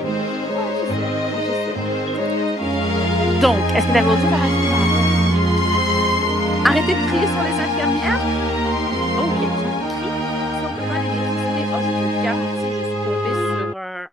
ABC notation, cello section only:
X:1
M:3/4
L:1/8
Q:1/4=66
K:Ab
V:1 name="Cello section" clef=bass
A,,2 A,,2 A,,2 | F,,6- | F,,6 | E,,2 F,,2 E,,2 |
A,,6 |]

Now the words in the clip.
Ouais, je sais, je sais. Donc, est-ce que tu avais autre chose à rajouter par rapport aux cliniques? Arrêtez de crier sur les infirmières. Oh, il y a des gens qui crient? Si on peut pas les défister, oh, je te garantis, je suis tombée sur un,